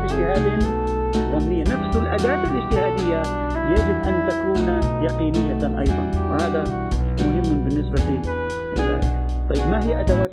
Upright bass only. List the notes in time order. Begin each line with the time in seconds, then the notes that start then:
Already playing: F#1
0.34 C2
0.60 B1
1.66 E2
1.92 E2
2.45 B1
2.71 B1
3.76 E2
4.03 E2
4.55 B1
4.82 B1
5.86 E2
6.13 E2
6.65 B1
6.92 B1
7.97 E2
8.23 E2
8.76 B1
9.02 B1
10.07 A1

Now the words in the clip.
اجتهاد ظنية. نفس الأداة الاجتهادية يجب أن تكون يقينية أيضا. وهذا مهم بالنسبة إلى طيب ما هي أدوات